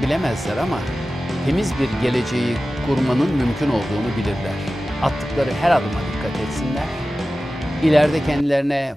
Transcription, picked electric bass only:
X:1
M:4/4
L:1/8
Q:1/4=142
K:Dphr
V:1 name="Picked electric bass" clef=bass
F,,, C,, F,,, B,,, E,, F,,, F,,, ^C,, | D,, A,, D,, G,, C,, D,, D,, D, | G,,, D,, G,,, C,, F,,, G,,, G,,, D,, | D,, A,, D,, G,, C,, D,, D,, D, |
F,,, C,, F,,, B,,, E,, F,,, F,,, F,, |]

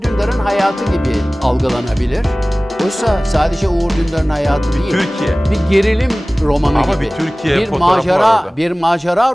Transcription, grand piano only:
X:1
M:4/4
L:1/16
Q:"Swing 16ths" 1/4=109
K:Ador
V:1 name="Grand piano"
[G,CDB]2 z [G,CDG] z [G,CDB] [G,DEc]6 z4 | [A,FGB]2 z [A,FGB] z [A,FGB] [G,EFd]6 z4 | [G,CDB]2 z [G,CDB] z [G,CDB] [G,DEc]6 z4 | [A,FGB]2 z [A,FGB] z [A,FGB] [F,G,EFd]6 z4 |]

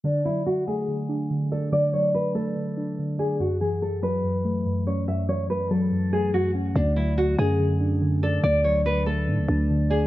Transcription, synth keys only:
X:1
M:4/4
L:1/8
Q:1/4=143
K:Dlyd
V:1 name="Synth keys" clef=bass
D, F,2 A, D, D D, d | D, F,2 A, D, D D, d | F,, E,2 F, F,, A, F,, C | F,, E,2 F, F,, A, F,, C |
D, F,2 A, D, D D, d | D, F,2 A, D, D D, d |]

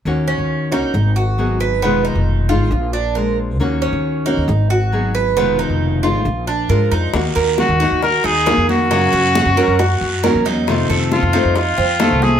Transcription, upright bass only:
X:1
M:4/4
L:1/16
Q:1/4=136
K:Ebm
V:1 name="Upright bass" clef=bass
E,,3 E,,4 B,,, A,,,8 | F,,,3 F,,,4 =A,,, B,,,8 | E,,3 E,,4 E,, A,,,8 | F,,,3 F,,,4 =A,,, B,,,4 _A,,2 F,,2 |
E,,2 E,,3 E,,2 E,,3 E,,3 F,,3 | G,,2 G,,3 G,,2 G,,3 G,,3 _F,,3 | F,,2 F,,3 F,,2 F,,3 F,,3 =C,,3 |]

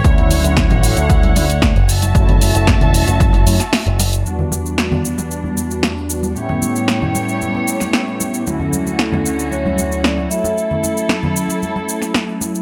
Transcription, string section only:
X:1
M:4/4
L:1/8
Q:1/4=114
K:Edor
V:1 name="String section"
[D,cf]6- [D,cf] [Fea]- | [Fea]8 | [E,D]8 | [A,Gc]8 |
[D,CF]6- [D,CF] [F,EA]- | [F,EA]8 |]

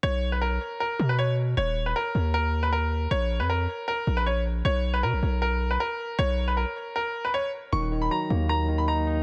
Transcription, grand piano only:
X:1
M:4/4
L:1/16
Q:1/4=156
K:Ebm
V:1 name="Grand piano"
^c3 =B _B4 B3 =B c2 z2 | d3 c B4 B3 c B4 | d3 c B4 B3 c d2 z2 | ^c3 =B _B4 B3 =B _B4 |
^c3 =B _B4 B3 =B c2 z2 | d'3 c' b4 b3 c' b4 |]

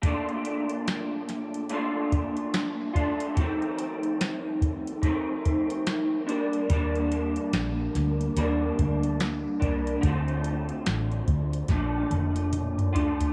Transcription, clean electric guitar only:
X:1
M:4/4
L:1/8
Q:"Swing 16ths" 1/4=72
K:Bb
V:1 name="Clean electric guitar"
[B,,A,DF]4 [B,,A,DF]3 [A,DF] | [F,,E,A,C]4 [F,,E,A,C]3 [G,B,D] | [G,B,D]4 [G,B,D]3 [G,B,D] | [D,A,CF]4 [B,,A,DF]3 [A,DF] |]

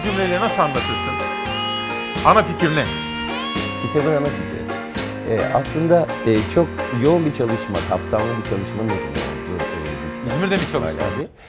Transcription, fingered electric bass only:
X:1
M:4/4
L:1/8
Q:"Swing" 1/4=86
K:Bbmix
V:1 name="Fingered electric bass" clef=bass
B,,,2 F,,2 A,,2 F,,2 | E,,2 G,,2 G,,2 A,, C, | B,,,2 F,,2 A,,2 F,,2 | B,,,2 D,,2 D,,2 E,, G,, |]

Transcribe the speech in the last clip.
cümleyle nasıl anlatırsın? Ana fikir ne? Kitabın ana fikri. Ee, aslında e, çok yoğun bir çalışma, kapsamlı bir çalışmanın ürünü oldu e, bu kitap. İzmir'de mi çalıştınız? abi.